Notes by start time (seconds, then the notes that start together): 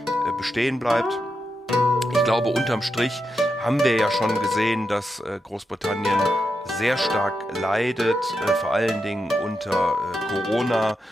Already playing: D3 A3 D4 E4 A4 D5
0.07 B4
0.90 G4
1.69 B2 B4
1.98 A4
2.15 D5
2.56 G5
2.97 E5
3.38 D5
3.79 D5
3.98 B4
4.07 B4
4.14 B4
4.22 B4
4.29 B4
4.35 B4
4.44 B4
4.51 B4
5.84 A4
6.05 B4 A5 B5
6.11 E5 G5
6.19 B4 D5
6.25 A4
6.69 G4
6.86 A5 B5
6.92 E5 G5
6.98 B4 D5
7.05 A4
7.10 G4
7.55 A4
7.99 B4
8.29 A5 B5
8.37 G5
8.42 E5
8.47 D5
8.88 E5
9.30 D5
9.72 B4
10.14 G4
10.21 G4
10.29 G4
10.35 G4
10.44 G4
10.52 G4
10.60 G4
10.67 G4
10.73 G4
10.82 G4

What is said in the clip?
äh, bestehen bleibt. Ich glaube, unterm Strich haben wir ja schon gesehen, dass Großbritannien sehr stark leidet, vor allen Dingen unter Corona,